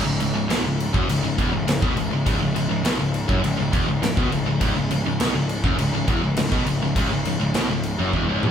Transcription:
0.05 C#1 C#2
0.19 C#1 C#2, crash
0.34 C#1 C#2
0.49 B1 B2, snare, crash
0.64 C#1 C#2
0.80 crash
0.94 F#1 F#2, kick
1.08 C#1 C#2, crash
1.23 C#1 C#2
1.38 E1 E2, kick, crash
1.53 C#1 C#2
1.67 C#1 C#2, snare, crash
1.82 B1 B2, kick
1.96 C#1 C#2, crash
2.11 C#1 C#2
2.26 C#1 C#2, kick, crash
2.40 C#1 C#2
2.55 C#1 C#2, crash
2.69 C#1 C#2
2.84 B1 B2, snare, crash
2.99 C#1 C#2
3.14 crash
3.28 F#1 F#2, kick
3.43 C#1 C#2, crash
3.58 C#1 C#2
3.73 E1 E2, kick, crash
3.88 C#1 C#2
4.03 C#1 C#2, snare, crash
4.17 B1 B2, kick
4.32 C#1 C#2, crash
4.46 C#1 C#2
4.60 C#1 C#2, kick, crash
4.76 C#1 C#2
4.91 C#1 C#2, crash
5.06 C#1 C#2
5.20 B1 B2, snare, crash
5.35 C#1 C#2
5.49 crash
5.64 F#1 F#2, kick
5.79 C#1 C#2, crash
5.95 C#1 C#2
6.08 E1 E2, kick, crash
6.23 C#1 C#2
6.37 C#1 C#2, snare, crash
6.51 B1 B2, kick
6.66 C#1 C#2, crash
6.82 C#1 C#2
6.96 C#1 C#2, kick, crash
7.11 C#1 C#2
7.25 C#1 C#2, crash
7.39 C#1 C#2
7.54 B1 B2, snare, crash
7.69 C#1 C#2
7.83 crash
7.99 F#1 F#2
8.13 E1 E2, kick
8.28 C#1 C#2
8.43 E1 E2, mid tom

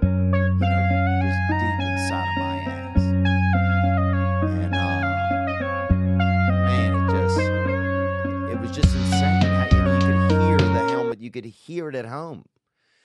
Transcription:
0.02 F#2 C#4
0.33 C#5
0.61 C4 F5
0.90 C#4
1.07 F#5
1.21 G#5
1.49 D#4 A#5
1.78 C#4 G#5
2.09 A#5
2.37 C#4
2.66 C4
2.95 F#2 C#4
3.25 G#5
3.53 C4 F5
3.83 C#4
3.97 D#5
4.13 C#5
4.42 D#4
4.71 C#4 G#5
5.02 F5
5.30 C#4
5.47 D#5
5.60 C4 C#5
5.89 F#2 C#4
6.19 F5
6.48 C4 D#5
6.78 C#4
6.94 C#5
7.08 A#4
7.36 D#4 C5
7.65 C#4 C#5
8.24 C#4
8.54 C4
8.83 F#2 C#4, kick, closed hi-hat, crash
9.12 F#5, snare, closed hi-hat
9.41 C4 D#5, snare, closed hi-hat
9.71 F#2 C#4, kick, closed hi-hat
9.86 C#5
10.01 closed hi-hat
10.29 D#4 A#4, closed hi-hat
10.59 C#4, snare, closed hi-hat
10.88 closed hi-hat

